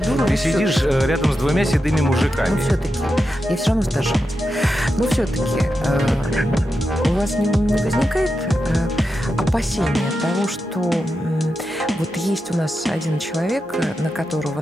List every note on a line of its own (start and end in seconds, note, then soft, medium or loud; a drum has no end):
0.00 0.26 F1 medium
0.00 2.66 C4 medium
0.00 2.66 F4 medium
0.00 3.66 F4 medium
0.00 10.40 G#4 medium
0.00 14.58 G#4 medium
0.00 3.95 C5 medium
0.00 14.58 G#5 medium
0.00 closed hi-hat medium
0.00 open hi-hat loud
0.19 0.25 C4 medium
0.19 0.25 F4 medium
0.19 0.25 G#4 medium
0.19 0.25 C5 loud
0.19 0.74 D#5 medium
0.19 snare soft
0.19 closed hi-hat soft
0.27 kick loud
0.27 snare loud
0.27 closed hi-hat medium
0.43 snare soft
0.43 closed hi-hat medium
0.52 closed hi-hat medium
0.52 open hi-hat medium
0.67 closed hi-hat soft
0.76 0.99 F1 medium
0.76 0.94 C5 medium
0.76 kick loud
0.76 closed hi-hat medium
0.91 snare medium
0.91 closed hi-hat soft
1.00 kick medium
1.00 closed hi-hat medium
1.00 open hi-hat loud
1.15 snare soft
1.15 closed hi-hat soft
1.24 1.47 F1 medium
1.24 kick loud
1.24 snare loud
1.24 closed hi-hat medium
1.39 snare soft
1.39 closed hi-hat soft
1.49 1.72 F1 loud
1.49 closed hi-hat medium
1.49 open hi-hat medium
1.63 closed hi-hat soft
1.73 1.86 G#1 medium
1.73 kick loud
1.73 closed hi-hat medium
1.88 2.34 F2 loud
1.88 snare soft
1.88 closed hi-hat soft
1.97 closed hi-hat medium
1.97 open hi-hat loud
2.12 2.69 C4 medium
2.12 2.69 F4 medium
2.12 2.69 G#4 medium
2.12 2.69 C5 medium
2.12 closed hi-hat soft
2.21 2.76 A#4 medium
2.21 kick loud
2.21 snare loud
2.21 closed hi-hat medium
2.36 2.68 F1 medium
2.36 closed hi-hat soft
2.45 closed hi-hat medium
2.45 open hi-hat medium
2.61 closed hi-hat soft
2.70 2.93 D#1 loud
2.70 10.40 A#3 medium
2.70 12.36 D#4 medium
2.70 10.40 D#4 medium
2.70 kick loud
2.70 closed hi-hat medium
2.82 12.23 A#4 medium
2.82 snare soft
2.82 closed hi-hat soft
2.94 3.31 D#2 loud
2.94 closed hi-hat medium
2.94 open hi-hat loud
3.09 3.22 C5 medium
3.09 snare soft
3.09 closed hi-hat soft
3.17 kick loud
3.17 snare loud
3.17 closed hi-hat medium
3.17 open hi-hat medium
3.33 closed hi-hat soft
3.42 3.52 D#5 medium
3.42 closed hi-hat medium
3.42 open hi-hat medium
3.57 3.63 D#5 medium
3.57 closed hi-hat soft
3.66 kick loud
3.66 closed hi-hat medium
3.82 4.14 D#1 loud
3.82 closed hi-hat soft
3.91 closed hi-hat medium
3.91 open hi-hat loud
4.06 4.12 A#3 medium
4.06 4.12 D#4 medium
4.06 4.12 G#4 medium
4.06 4.12 A#4 loud
4.06 snare soft
4.06 closed hi-hat soft
4.14 kick loud
4.14 snare loud
4.14 closed hi-hat medium
4.30 snare soft
4.30 closed hi-hat soft
4.39 4.49 D#5 medium
4.39 closed hi-hat medium
4.39 open hi-hat medium
4.54 4.60 D#5 medium
4.54 closed hi-hat soft
4.63 4.86 D#1 loud
4.63 kick loud
4.63 closed hi-hat medium
4.78 snare medium
4.78 closed hi-hat medium
4.88 kick medium
4.88 closed hi-hat medium
4.88 open hi-hat loud
5.02 5.08 C5 medium
5.02 snare soft
5.02 closed hi-hat soft
5.11 5.35 D#1 loud
5.11 5.21 C5 medium
5.11 kick loud
5.11 snare loud
5.11 closed hi-hat medium
5.27 snare soft
5.27 closed hi-hat medium
5.36 5.59 D#1 medium
5.36 6.05 C5 medium
5.36 closed hi-hat medium
5.36 open hi-hat medium
5.51 closed hi-hat soft
5.60 5.97 G#1 loud
5.60 kick loud
5.60 closed hi-hat medium
5.75 snare soft
5.75 closed hi-hat soft
5.84 closed hi-hat medium
5.84 open hi-hat loud
5.99 6.45 D#1 loud
5.99 6.05 A#3 medium
5.99 6.05 D#4 medium
5.99 6.05 G#4 medium
5.99 6.05 A#4 loud
5.99 closed hi-hat soft
6.08 kick loud
6.08 snare loud
6.08 closed hi-hat medium
6.23 closed hi-hat medium
6.33 closed hi-hat medium
6.33 open hi-hat medium
6.48 6.56 F1 medium
6.57 6.80 D#1 loud
6.57 kick loud
6.57 closed hi-hat medium
6.72 snare soft
6.72 closed hi-hat medium
6.81 7.18 D#2 loud
6.81 closed hi-hat medium
6.81 open hi-hat loud
6.96 7.09 C5 medium
6.96 snare soft
6.96 closed hi-hat soft
7.05 kick loud
7.05 snare loud
7.05 closed hi-hat medium
7.05 open hi-hat medium
7.20 closed hi-hat medium
7.29 7.39 D#5 medium
7.29 closed hi-hat medium
7.29 open hi-hat medium
7.44 7.50 D#5 medium
7.44 closed hi-hat soft
7.53 kick loud
7.53 closed hi-hat medium
7.69 8.01 D#1 loud
7.69 7.82 D#5 medium
7.69 closed hi-hat medium
7.77 closed hi-hat medium
7.77 open hi-hat loud
7.93 7.99 A#3 medium
7.93 7.99 D#4 medium
7.93 7.99 G#4 medium
7.93 7.99 A#4 loud
7.93 8.49 D#5 loud
7.93 snare soft
7.93 closed hi-hat soft
8.01 kick loud
8.01 snare loud
8.01 closed hi-hat medium
8.17 snare soft
8.17 closed hi-hat medium
8.26 closed hi-hat medium
8.26 open hi-hat medium
8.41 closed hi-hat soft
8.50 8.73 D#1 loud
8.50 8.68 C5 medium
8.50 kick loud
8.50 closed hi-hat medium
8.65 snare soft
8.65 closed hi-hat medium
8.75 kick medium
8.75 closed hi-hat medium
8.75 open hi-hat loud
8.89 snare soft
8.89 closed hi-hat soft
8.98 9.22 D#1 medium
8.98 kick loud
8.98 snare loud
8.98 closed hi-hat medium
9.14 snare soft
9.14 closed hi-hat medium
9.22 9.46 D#1 loud
9.22 closed hi-hat medium
9.22 open hi-hat medium
9.38 closed hi-hat soft
9.47 9.70 D#1 medium
9.47 kick loud
9.47 closed hi-hat medium
9.62 snare soft
9.62 closed hi-hat medium
9.71 9.94 C#2 medium
9.71 closed hi-hat medium
9.71 open hi-hat loud
9.86 9.93 A#3 medium
9.86 9.93 D#4 medium
9.86 9.93 G#4 medium
9.86 9.93 A#4 loud
9.86 closed hi-hat soft
9.95 10.44 A#4 loud
9.95 snare loud
9.95 closed hi-hat medium
9.95 open hi-hat medium
10.10 snare loud
10.10 closed hi-hat medium
10.10 open hi-hat medium
10.20 snare medium
10.20 open hi-hat medium
10.28 snare medium
10.28 open hi-hat medium
10.34 snare medium
10.34 closed hi-hat soft
10.34 open hi-hat medium
10.40 snare medium
10.40 closed hi-hat medium
10.40 open hi-hat medium
10.44 14.58 F3 medium
10.44 14.58 F4 medium
10.44 14.58 G#4 medium
10.44 14.58 C5 medium
10.44 closed hi-hat medium
10.59 snare soft
10.59 closed hi-hat soft
10.69 closed hi-hat medium
10.83 snare soft
10.83 closed hi-hat soft
10.92 snare loud
10.92 closed hi-hat medium
10.92 open hi-hat medium
11.07 closed hi-hat soft
11.17 14.58 C5 medium
11.17 closed hi-hat medium
11.41 closed hi-hat medium
11.56 closed hi-hat soft
11.64 closed hi-hat medium
11.80 11.86 C4 medium
11.80 11.86 F4 medium
11.80 11.86 G#4 medium
11.80 11.86 C5 loud
11.80 snare soft
11.80 closed hi-hat soft
11.89 snare loud
11.89 closed hi-hat medium
12.04 snare soft
12.04 closed hi-hat soft
12.13 closed hi-hat medium
12.28 closed hi-hat soft
12.38 closed hi-hat medium
12.52 snare soft
12.52 closed hi-hat soft
12.62 closed hi-hat medium
12.77 snare soft
12.77 closed hi-hat soft
12.85 snare loud
12.85 closed hi-hat medium
13.01 snare soft
13.01 closed hi-hat soft
13.11 closed hi-hat medium
13.25 closed hi-hat soft
13.34 closed hi-hat medium
13.49 snare soft
13.49 closed hi-hat soft
13.58 closed hi-hat medium
13.74 13.80 C4 medium
13.74 13.80 F4 medium
13.74 13.80 G#4 medium
13.74 13.80 C5 medium
13.74 closed hi-hat soft
13.82 snare loud
13.82 closed hi-hat medium
13.98 closed hi-hat soft
14.07 closed hi-hat medium
14.31 closed hi-hat medium
14.46 snare soft
14.46 closed hi-hat soft